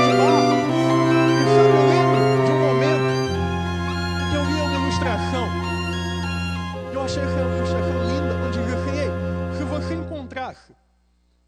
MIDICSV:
0, 0, Header, 1, 5, 480
1, 0, Start_track
1, 0, Key_signature, -4, "minor"
1, 0, Tempo, 787402
1, 405, Time_signature, 3, 2, 24, 8
1, 890, Tempo, 891530
1, 1370, Tempo, 1003344
1, 1850, Tempo, 1104972
1, 2330, Tempo, 1188119
1, 3290, Tempo, 1149425
1, 4841, End_track
2, 0, Start_track
2, 0, Title_t, "Violin"
2, 0, Program_c, 0, 40
2, 0, Note_on_c, 0, 86, 60
2, 70, Note_on_c, 0, 89, 54
2, 79, Note_off_c, 0, 86, 0
2, 181, Note_on_c, 0, 86, 56
2, 190, Note_off_c, 0, 89, 0
2, 314, Note_on_c, 0, 83, 50
2, 323, Note_off_c, 0, 86, 0
2, 418, Note_off_c, 0, 83, 0
2, 437, Note_on_c, 0, 79, 65
2, 547, Note_on_c, 0, 84, 58
2, 556, Note_off_c, 0, 79, 0
2, 675, Note_on_c, 0, 88, 52
2, 685, Note_off_c, 0, 84, 0
2, 789, Note_on_c, 0, 91, 52
2, 799, Note_off_c, 0, 88, 0
2, 901, Note_off_c, 0, 91, 0
2, 907, Note_on_c, 0, 77, 51
2, 1023, Note_on_c, 0, 80, 46
2, 1031, Note_off_c, 0, 77, 0
2, 1136, Note_on_c, 0, 84, 46
2, 1144, Note_off_c, 0, 80, 0
2, 1265, Note_on_c, 0, 89, 41
2, 1273, Note_off_c, 0, 84, 0
2, 1379, Note_off_c, 0, 89, 0
2, 1393, Note_on_c, 0, 82, 46
2, 1502, Note_on_c, 0, 84, 41
2, 1509, Note_off_c, 0, 82, 0
2, 1613, Note_on_c, 0, 88, 38
2, 1620, Note_off_c, 0, 84, 0
2, 1734, Note_on_c, 0, 91, 36
2, 1741, Note_off_c, 0, 88, 0
2, 1855, Note_off_c, 0, 91, 0
2, 1860, Note_on_c, 0, 80, 40
2, 1984, Note_on_c, 0, 84, 38
2, 1991, Note_off_c, 0, 80, 0
2, 2091, Note_on_c, 0, 89, 36
2, 2098, Note_off_c, 0, 84, 0
2, 2215, Note_on_c, 0, 92, 32
2, 2222, Note_off_c, 0, 89, 0
2, 2325, Note_on_c, 0, 89, 34
2, 2331, Note_off_c, 0, 92, 0
2, 2454, Note_on_c, 0, 84, 33
2, 2460, Note_off_c, 0, 89, 0
2, 2566, Note_on_c, 0, 80, 32
2, 2572, Note_off_c, 0, 84, 0
2, 2682, Note_on_c, 0, 84, 33
2, 2688, Note_off_c, 0, 80, 0
2, 2807, Note_on_c, 0, 89, 37
2, 2813, Note_off_c, 0, 84, 0
2, 2922, Note_on_c, 0, 92, 32
2, 2928, Note_off_c, 0, 89, 0
2, 3046, Note_on_c, 0, 89, 29
2, 3052, Note_off_c, 0, 92, 0
2, 3174, Note_on_c, 0, 84, 27
2, 3180, Note_off_c, 0, 89, 0
2, 3286, Note_off_c, 0, 84, 0
2, 3288, Note_on_c, 0, 72, 44
2, 4567, Note_off_c, 0, 72, 0
2, 4841, End_track
3, 0, Start_track
3, 0, Title_t, "Violin"
3, 0, Program_c, 1, 40
3, 0, Note_on_c, 1, 77, 75
3, 407, Note_off_c, 1, 77, 0
3, 415, Note_on_c, 1, 76, 65
3, 643, Note_off_c, 1, 76, 0
3, 649, Note_on_c, 1, 79, 62
3, 882, Note_off_c, 1, 79, 0
3, 886, Note_on_c, 1, 77, 64
3, 1366, Note_on_c, 1, 76, 50
3, 1374, Note_off_c, 1, 77, 0
3, 1593, Note_on_c, 1, 79, 46
3, 1600, Note_off_c, 1, 76, 0
3, 1846, Note_on_c, 1, 80, 49
3, 1853, Note_off_c, 1, 79, 0
3, 2278, Note_off_c, 1, 80, 0
3, 2326, Note_on_c, 1, 82, 47
3, 2570, Note_on_c, 1, 80, 37
3, 2576, Note_off_c, 1, 82, 0
3, 2801, Note_off_c, 1, 80, 0
3, 2804, Note_on_c, 1, 82, 42
3, 3047, Note_on_c, 1, 80, 34
3, 3053, Note_off_c, 1, 82, 0
3, 3287, Note_off_c, 1, 80, 0
3, 3290, Note_on_c, 1, 68, 41
3, 4568, Note_off_c, 1, 68, 0
3, 4841, End_track
4, 0, Start_track
4, 0, Title_t, "Viola"
4, 0, Program_c, 2, 41
4, 64, Note_on_c, 2, 67, 71
4, 181, Note_on_c, 2, 62, 80
4, 190, Note_off_c, 2, 67, 0
4, 420, Note_on_c, 2, 64, 77
4, 429, Note_off_c, 2, 62, 0
4, 887, Note_off_c, 2, 64, 0
4, 891, Note_on_c, 2, 68, 75
4, 1012, Note_on_c, 2, 67, 63
4, 1020, Note_off_c, 2, 68, 0
4, 1120, Note_on_c, 2, 65, 61
4, 1128, Note_off_c, 2, 67, 0
4, 1244, Note_on_c, 2, 68, 64
4, 1252, Note_off_c, 2, 65, 0
4, 1362, Note_on_c, 2, 67, 61
4, 1370, Note_off_c, 2, 68, 0
4, 1845, Note_off_c, 2, 67, 0
4, 1848, Note_on_c, 2, 65, 57
4, 3032, Note_off_c, 2, 65, 0
4, 3290, Note_on_c, 2, 65, 48
4, 4569, Note_off_c, 2, 65, 0
4, 4841, End_track
5, 0, Start_track
5, 0, Title_t, "Cello"
5, 0, Program_c, 3, 42
5, 0, Note_on_c, 3, 47, 72
5, 414, Note_off_c, 3, 47, 0
5, 420, Note_on_c, 3, 48, 67
5, 1837, Note_off_c, 3, 48, 0
5, 1856, Note_on_c, 3, 41, 48
5, 3156, Note_off_c, 3, 41, 0
5, 3290, Note_on_c, 3, 41, 49
5, 4569, Note_off_c, 3, 41, 0
5, 4841, End_track
0, 0, End_of_file